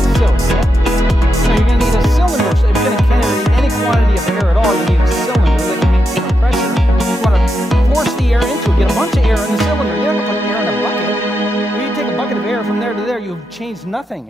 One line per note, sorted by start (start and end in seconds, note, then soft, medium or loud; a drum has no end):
0.00 0.13 F#1 loud
0.00 0.12 F#3 medium
0.00 0.12 A#3 medium
0.00 0.13 A#3 medium
0.00 0.12 C#4 medium
0.00 0.13 C#4 medium
0.00 0.11 F#4 medium
0.00 0.12 F#4 medium
0.00 0.12 A#4 medium
0.00 0.13 A#4 loud
0.00 closed hi-hat soft
0.15 0.48 E1 medium
0.15 2.02 E3 medium
0.15 0.28 G#3 medium
0.15 0.48 G#3 medium
0.15 0.28 B3 medium
0.15 0.48 B3 medium
0.15 2.02 E4 medium
0.15 0.28 E4 medium
0.15 0.48 E4 medium
0.15 0.48 G#4 medium
0.15 2.02 G#4 medium
0.15 2.02 B4 medium
0.15 0.48 B4 loud
0.15 0.29 B4 medium
0.15 kick loud
0.15 closed hi-hat medium
0.27 closed hi-hat soft
0.39 open hi-hat loud
0.50 0.84 E1 medium
0.50 0.63 G#3 medium
0.50 0.83 G#3 medium
0.50 0.64 B3 medium
0.50 0.83 B3 medium
0.50 0.83 E4 medium
0.50 0.64 E4 medium
0.50 0.83 G#4 medium
0.50 0.64 B4 loud
0.50 0.83 C#5 loud
0.50 closed hi-hat soft
0.63 kick loud
0.63 closed hi-hat medium
0.74 closed hi-hat soft
0.86 1.19 E1 medium
0.86 0.99 G#3 medium
0.86 1.19 G#3 medium
0.86 0.99 B3 medium
0.86 1.19 B3 medium
0.86 1.19 E4 medium
0.86 0.99 E4 medium
0.86 1.19 G#4 medium
0.86 1.19 B4 loud
0.86 0.99 B4 loud
0.86 open hi-hat medium
0.98 closed hi-hat soft
1.09 1.22 G#3 medium
1.09 1.23 B3 medium
1.09 1.23 E4 medium
1.09 1.23 B4 medium
1.09 kick loud
1.09 closed hi-hat medium
1.22 1.55 E1 loud
1.22 1.42 G#3 medium
1.22 1.42 B3 medium
1.22 1.42 E4 medium
1.22 1.42 G#4 medium
1.22 1.42 C#5 medium
1.22 closed hi-hat soft
1.34 open hi-hat loud
1.44 1.58 G#3 medium
1.44 1.58 B3 medium
1.44 1.58 E4 medium
1.44 1.58 B4 loud
1.44 closed hi-hat soft
1.57 2.02 E1 medium
1.57 2.01 G#3 medium
1.57 2.01 B3 medium
1.57 2.01 E4 medium
1.57 2.01 G#4 medium
1.57 2.01 B4 loud
1.57 kick loud
1.57 closed hi-hat medium
1.69 closed hi-hat soft
1.80 2.01 G#2 medium
1.80 2.01 G#3 medium
1.80 2.01 B3 medium
1.80 2.02 E4 medium
1.80 2.02 B4 loud
1.80 open hi-hat medium
1.93 closed hi-hat soft
2.04 2.17 G#2 medium
2.04 2.17 G#3 medium
2.04 2.37 G#3 medium
2.04 3.91 G#3 medium
2.04 2.37 B3 medium
2.04 3.91 B3 medium
2.04 2.17 B3 medium
2.04 2.17 D#4 medium
2.04 2.37 D#4 medium
2.04 5.79 D#4 medium
2.04 2.37 G#4 medium
2.04 2.37 B4 medium
2.04 2.18 B4 loud
2.04 kick loud
2.28 open hi-hat loud
2.39 2.52 G#2 loud
2.39 2.72 G#3 medium
2.39 2.53 G#3 medium
2.39 2.72 B3 medium
2.39 2.53 B3 medium
2.39 2.72 D#4 medium
2.39 2.53 D#4 medium
2.39 2.72 G#4 medium
2.39 2.53 B4 loud
2.39 2.72 C#5 loud
2.52 kick loud
2.75 2.88 G#2 medium
2.75 3.08 G#3 medium
2.75 2.88 G#3 medium
2.75 3.08 B3 medium
2.75 2.88 B3 medium
2.75 3.08 D#4 medium
2.75 2.88 D#4 medium
2.75 3.08 G#4 medium
2.75 3.08 B4 loud
2.75 2.88 B4 medium
2.75 open hi-hat medium
2.98 3.11 G#2 medium
2.98 3.12 G#3 soft
2.98 3.12 B3 medium
2.98 3.12 D#4 medium
2.98 3.12 B4 medium
2.98 kick loud
3.11 3.31 G#3 medium
3.11 3.31 B3 medium
3.11 3.31 D#4 medium
3.11 3.31 G#4 medium
3.11 3.31 C#5 medium
3.22 3.35 G#2 medium
3.22 3.35 G#3 medium
3.22 3.35 B3 medium
3.22 3.36 D#4 medium
3.22 3.36 B4 medium
3.22 open hi-hat loud
3.46 3.90 G#3 medium
3.46 3.90 B3 medium
3.46 3.90 D#4 medium
3.46 3.90 G#4 medium
3.46 3.90 B4 medium
3.46 kick loud
3.57 3.90 G#2 medium
3.57 3.90 G#3 medium
3.57 3.90 B3 medium
3.57 3.91 D#4 medium
3.57 3.91 B4 loud
3.70 open hi-hat medium
3.93 5.80 D#3 medium
3.93 4.06 F#3 medium
3.93 4.26 F#3 medium
3.93 4.26 A#3 medium
3.93 4.06 A#3 medium
3.93 4.26 D#4 medium
3.93 4.06 D#4 medium
3.93 4.26 F#4 medium
3.93 7.67 F#4 medium
3.93 4.26 A#4 medium
3.93 5.80 A#4 medium
3.93 4.07 A#4 medium
3.93 kick loud
4.17 open hi-hat loud
4.28 4.41 F#3 medium
4.28 4.61 F#3 medium
4.28 4.61 A#3 medium
4.28 4.42 A#3 medium
4.28 4.61 D#4 medium
4.28 4.42 D#4 medium
4.28 4.61 F#4 medium
4.28 4.42 A#4 loud
4.28 4.61 C#5 loud
4.40 kick loud
4.63 4.77 F#3 medium
4.63 4.97 F#3 medium
4.63 4.77 A#3 medium
4.63 4.97 A#3 medium
4.63 4.97 D#4 medium
4.63 4.77 D#4 medium
4.63 4.97 F#4 medium
4.63 4.97 A#4 loud
4.63 4.77 A#4 loud
4.63 open hi-hat medium
4.87 5.00 F#3 medium
4.87 5.01 A#3 medium
4.87 5.01 D#4 medium
4.87 5.01 A#4 medium
4.87 kick loud
4.99 5.20 F#3 medium
4.99 5.20 A#3 medium
4.99 5.20 D#4 medium
4.99 5.20 F#4 medium
4.99 5.20 C#5 medium
5.11 5.24 F#3 medium
5.11 5.24 A#3 medium
5.11 5.24 D#4 medium
5.11 5.25 A#4 medium
5.11 open hi-hat loud
5.35 5.79 F#3 medium
5.35 5.79 A#3 medium
5.35 5.79 D#4 medium
5.35 5.79 F#4 medium
5.35 5.79 A#4 medium
5.35 kick loud
5.46 5.79 F#3 medium
5.46 5.79 A#3 medium
5.46 5.79 D#4 medium
5.46 5.80 A#4 medium
5.59 open hi-hat medium
5.82 5.95 F#3 medium
5.82 6.15 F#3 medium
5.82 5.95 A#3 medium
5.82 6.15 A#3 medium
5.82 7.69 A#3 medium
5.82 6.15 C#4 medium
5.82 5.95 C#4 medium
5.82 7.69 C#4 medium
5.82 6.15 F#4 medium
5.82 6.15 A#4 loud
5.82 5.95 A#4 medium
5.82 kick loud
6.06 open hi-hat medium
6.17 6.30 F#3 loud
6.17 6.50 F#3 medium
6.17 6.50 A#3 medium
6.17 6.31 A#3 medium
6.17 6.31 C#4 medium
6.17 6.50 C#4 medium
6.17 6.50 F#4 medium
6.17 6.31 A#4 loud
6.17 6.50 C#5 loud
6.29 kick loud
6.52 6.66 F#3 medium
6.52 6.86 F#3 medium
6.52 6.66 A#3 medium
6.52 6.86 A#3 medium
6.52 6.86 C#4 medium
6.52 6.66 C#4 medium
6.52 6.86 F#4 medium
6.52 6.86 A#4 loud
6.52 6.66 A#4 medium
6.52 open hi-hat medium
6.76 6.89 F#3 medium
6.76 6.90 A#3 medium
6.76 6.90 C#4 medium
6.76 6.90 A#4 medium
6.76 kick loud
6.88 7.09 F#3 medium
6.88 7.09 A#3 medium
6.88 7.09 C#4 medium
6.88 7.09 F#4 medium
6.88 7.09 C#5 medium
7.00 7.13 F#3 medium
7.00 7.13 A#3 medium
7.00 7.13 C#4 medium
7.00 7.14 A#4 loud
7.00 open hi-hat loud
7.24 7.68 F#3 medium
7.24 7.68 A#3 medium
7.24 7.68 C#4 medium
7.24 7.68 F#4 medium
7.24 7.68 A#4 medium
7.24 kick loud
7.35 7.68 F#3 medium
7.35 7.68 A#3 medium
7.35 7.69 C#4 medium
7.35 7.69 A#4 medium
7.48 open hi-hat medium
7.71 9.58 E3 medium
7.71 7.84 G#3 medium
7.71 8.04 G#3 medium
7.71 8.04 B3 medium
7.71 7.84 B3 medium
7.71 8.04 E4 medium
7.71 9.58 E4 medium
7.71 7.84 E4 medium
7.71 8.04 G#4 medium
7.71 9.58 G#4 medium
7.71 8.04 B4 loud
7.71 9.58 B4 medium
7.71 7.85 B4 medium
7.71 kick loud
7.95 open hi-hat loud
8.06 8.19 G#3 loud
8.06 8.39 G#3 medium
8.06 8.39 B3 medium
8.06 8.20 B3 medium
8.06 8.39 E4 medium
8.06 8.20 E4 medium
8.06 8.39 G#4 medium
8.06 8.20 B4 loud
8.06 8.39 C#5 loud
8.19 kick loud
8.42 8.55 G#3 medium
8.42 8.75 G#3 medium
8.42 8.55 B3 medium
8.42 8.75 B3 medium
8.42 8.75 E4 medium
8.42 8.55 E4 medium
8.42 8.75 G#4 medium
8.42 8.75 B4 loud
8.42 8.55 B4 medium
8.42 open hi-hat medium
8.65 8.78 G#3 medium
8.65 8.79 B3 soft
8.65 8.79 E4 medium
8.65 8.79 B4 medium
8.65 kick loud
8.78 8.98 G#3 medium
8.78 8.98 B3 medium
8.78 8.98 E4 medium
8.78 8.98 G#4 medium
8.78 8.98 C#5 medium
8.89 9.02 G#3 medium
8.89 9.02 B3 medium
8.89 9.02 E4 medium
8.89 9.03 B4 medium
8.89 open hi-hat loud
9.13 9.57 G#3 medium
9.13 9.57 B3 medium
9.13 9.57 E4 medium
9.13 9.57 G#4 medium
9.13 9.57 B4 medium
9.13 kick loud
9.24 9.57 G#3 medium
9.24 9.57 B3 medium
9.24 9.57 E4 medium
9.24 9.58 B4 medium
9.37 open hi-hat medium
9.58 13.00 G#3 medium
9.58 13.02 G#3 medium
9.58 13.01 B3 medium
9.58 13.02 B3 medium
9.58 13.02 D#4 medium
9.58 13.02 G#4 medium
9.58 13.02 B4 medium
9.58 13.04 B4 medium
9.58 13.02 D#5 medium
9.58 snare loud
9.58 clap medium
9.58 floor tom loud